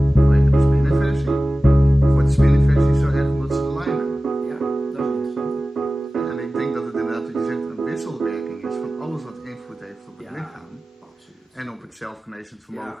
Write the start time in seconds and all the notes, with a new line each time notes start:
Already playing: C#2
0.15 C#2 C#4 E4 G#4
0.53 C#4 E4 G#4
0.90 C#4 E4 G#4
1.27 C#4 E4 G#4
1.64 C#2 C#4 E4 G#4
2.02 C#4 E4 G#4
2.38 C#2 C#4 E4 G#4
2.76 C#4 E4 G#4
3.13 C#4 E4 G#4
3.50 C#4 E4 G#4
3.86 B3 F#4 G#4
4.24 B3 F#4 G#4
4.60 B3 F#4 G#4
4.99 B3 F#4 G#4
5.37 B3 F#4 G#4
5.75 B3 F#4 G#4
6.14 B3 E4 G#4
6.54 B3 E4 G#4
6.94 B3 E4 G#4
7.34 B3 E4 G#4
7.78 B3 E4 G#4
8.20 B3 E4 G#4
8.63 B3 F#4 G#4